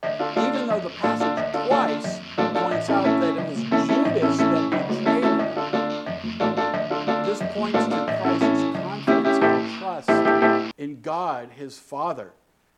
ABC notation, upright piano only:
X:1
M:4/4
L:1/8
Q:1/4=179
K:Dm
V:1 name="Upright piano"
z [DFA] [DFA] z3 [DFA] [DFA] | z [DFA] [DFA] z3 [DFA] [DFA] | z [^CEA] [CEA] z3 [CEA] [CEA] | z [^CEA] [CEA] z3 [CEA] [CEA] |
z [DFA] [DFA] z3 [DFA] [DFA] | z [DFA] [DFA] z3 [DFA] [DFA] | z [^CEA] [CEA] z3 [CEG] [CEG] | [EGA] z3 [EGA] [EGA] [EGA] z |]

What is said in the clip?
even though the passage twice points out that it was Judas that betrayed him, this points to Christ's confidence and trust in God, his Father,